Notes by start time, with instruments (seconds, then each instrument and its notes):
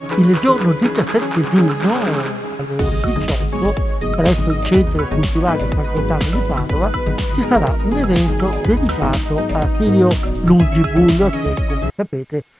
Already playing: analog synth pad C#2 C#3 D#3 E3, riser
0.11 synth stab E3 C#4 D#4 G#4, analog synth lead B4, digital synth lead B5, clap, open hi-hat
0.23 closed hi-hat
0.35 clap, closed hi-hat
0.48 synth stab E3 C#4 D#4 G#4
0.60 clap, open hi-hat
0.72 closed hi-hat
0.84 synth stab E3 C#4 D#4 G#4, synth arpeggio sound G#4, clap, closed hi-hat
0.96 synth arpeggio sound C#4, clap
1.08 analog synth lead G#4, synth arpeggio sound G#4, digital synth lead G#5, clap, open hi-hat
1.21 synth stab E3 C#4 D#4 G#4, synth arpeggio sound C#4, clap, closed hi-hat
1.33 clap, closed hi-hat
1.45 synth arpeggio sound C#4, clap
1.57 synth stab E3 C#4 D#4 G#4, synth arpeggio sound C#4, analog synth lead G#4, digital synth lead G#5, clap, open hi-hat
1.70 clap, closed hi-hat, high woodblock
1.82 synth arpeggio sound C#4, clap, closed hi-hat
1.88 clap
1.94 synth arpeggio sound C#4, clap
2.00 clap
2.06 synth stab E3 C#4 D#4 G#4, clap, open hi-hat
2.12 clap
2.18 clap, closed hi-hat, high woodblock
2.24 clap
2.79 analog synth bass G#1, synth stab G#2 F#3 B3 D#4 G#4, analog synth pad G#3 B3 D#4 F#4, synth arpeggio sound F#4, analog synth lead D#5, digital synth lead D#6, kick, closed hi-hat, crash, impact
2.91 synth arpeggio sound G#3, high conga
3.04 synth arpeggio sound F#4, kick, open hi-hat, high woodblock
3.16 analog synth bass G#1, synth stab G#2 F#3 B3 D#4 G#4, synth arpeggio sound G#3, closed hi-hat, high conga
3.28 kick, snare, closed hi-hat
3.40 synth arpeggio sound G#3, high conga
3.52 synth stab G#2 F#3 B3 D#4 G#4, synth arpeggio sound G#3, analog synth lead C#5, digital synth lead C#6, open hi-hat
3.65 analog synth bass G#1, closed hi-hat
3.77 synth arpeggio sound G#3, kick, closed hi-hat
3.89 synth arpeggio sound G#3
4.01 analog synth bass F#1, synth stab G#2 F#3 B3 D#4 G#4, analog synth lead D#5, digital synth lead D#6, open hi-hat
4.14 closed hi-hat, high woodblock
4.26 kick, snare, closed hi-hat
4.38 analog synth bass G#1, synth stab G#2 F#3 B3 D#4 G#4, high conga
4.50 open hi-hat, high woodblock
4.62 closed hi-hat, cowbell
4.74 analog synth bass D#2, synth stab G#2 F#3 B3 D#4 G#4, synth arpeggio sound B4, kick, closed hi-hat
4.87 synth arpeggio sound D#4, high conga
4.99 synth arpeggio sound B4, analog synth lead C#5, digital synth lead C#6, open hi-hat, high woodblock
5.11 analog synth bass G#1, synth stab G#2 F#3 B3 D#4 G#4, synth arpeggio sound D#4, closed hi-hat, high conga
5.23 kick, snare, closed hi-hat
5.35 synth arpeggio sound D#4
5.47 synth stab G#2 F#3 B3 D#4 G#4, synth arpeggio sound D#4, analog synth lead B4, digital synth lead B5, open hi-hat
5.60 analog synth bass G#1, closed hi-hat, cowbell
5.72 synth arpeggio sound D#4, kick, closed hi-hat
5.84 synth arpeggio sound D#4
5.96 analog synth bass G#1, synth stab G#2 F#3 B3 D#4 G#4, open hi-hat
6.09 closed hi-hat
6.21 kick, snare, closed hi-hat
6.33 analog synth bass G#1, synth stab G#2 F#3 B3 D#4 G#4, cowbell, high woodblock
6.45 open hi-hat
6.57 closed hi-hat, high conga, high woodblock
6.69 analog synth bass G#1, synth stab G#2 F#3 B3 D#4 G#4, synth arpeggio sound B4, analog synth lead B4, digital synth lead B5, kick, closed hi-hat
6.82 synth arpeggio sound D#4, high conga
6.94 synth arpeggio sound B4, kick, open hi-hat, high woodblock
7.06 analog synth bass G#1, synth stab G#2 F#3 B3 D#4 G#4, synth arpeggio sound D#4, closed hi-hat, high conga
7.18 kick, snare, closed hi-hat
7.31 synth arpeggio sound D#4, high conga
7.43 synth stab G#2 F#3 B3 D#4 G#4, synth arpeggio sound D#4, analog synth lead A#4, digital synth lead A#5, open hi-hat
7.55 analog synth bass G#1, closed hi-hat
7.67 synth arpeggio sound D#4, kick, closed hi-hat
7.79 synth arpeggio sound D#4
7.91 analog synth bass F#1, synth stab G#2 F#3 B3 D#4 G#4, analog synth lead G#4, digital synth lead G#5, open hi-hat
8.04 closed hi-hat, high woodblock
8.16 kick, snare, closed hi-hat
8.28 analog synth bass G#1, synth stab G#2 F#3 B3 D#4 G#4, high conga
8.40 open hi-hat, high woodblock
8.53 closed hi-hat, cowbell
8.65 analog synth bass D#2, synth stab G#2 F#3 B3 D#4 G#4, synth arpeggio sound B4, kick, closed hi-hat
8.77 synth arpeggio sound D#4, high conga
8.89 analog synth lead D#4, synth arpeggio sound B4, digital synth lead D#5, snare, open hi-hat, high woodblock
9.01 analog synth bass G#1, synth stab G#2 F#3 B3 D#4 G#4, synth arpeggio sound D#4, closed hi-hat, high conga
9.13 kick, snare, closed hi-hat
9.26 synth arpeggio sound D#4
9.38 synth stab G#2 F#3 B3 D#4 G#4, synth arpeggio sound D#4, analog synth lead D#4, digital synth lead D#5, open hi-hat
9.49 analog synth bass G#1, closed hi-hat, cowbell
9.62 synth arpeggio sound D#4, kick, closed hi-hat
9.75 synth arpeggio sound D#4
9.86 synth stab G#2 F#3 B3 D#4 A#4, analog synth bass G#2, open hi-hat
9.99 closed hi-hat
10.11 kick, snare, closed hi-hat
10.23 analog synth bass D#1, synth stab G#2 F#3 B3 D#4 F#4, cowbell, high woodblock
10.35 open hi-hat
10.48 closed hi-hat, high conga, high woodblock
10.60 analog synth bass C#2, analog synth pad C#3 C#4 E4, synth stab E3 C#4 D#4 G#4, synth arpeggio sound G#4, analog synth lead E5, digital synth lead E6, kick, closed hi-hat
10.71 synth arpeggio sound C#4, high conga
10.84 synth arpeggio sound G#4, kick, open hi-hat, high woodblock
10.96 analog synth bass C#2, synth stab E3 C#4 D#4 G#4, synth arpeggio sound C#4, closed hi-hat, high conga
11.08 kick, snare, closed hi-hat
11.21 synth arpeggio sound C#4, high conga
11.33 synth stab E3 C#4 D#4 G#4, synth arpeggio sound C#4, analog synth lead D#5, digital synth lead D#6, open hi-hat
11.45 analog synth bass C#2, closed hi-hat
11.57 synth arpeggio sound C#4, kick, closed hi-hat
11.70 synth arpeggio sound C#4
11.82 analog synth bass B1, synth stab E3 C#4 D#4 G#4, analog synth lead E5, digital synth lead E6, open hi-hat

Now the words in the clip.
il giorno 17 giugno alle ore 18 presso il Centro Culturale San Gaetano di Padova ci sarà un evento dedicato a Sirio Lungibull che come sapete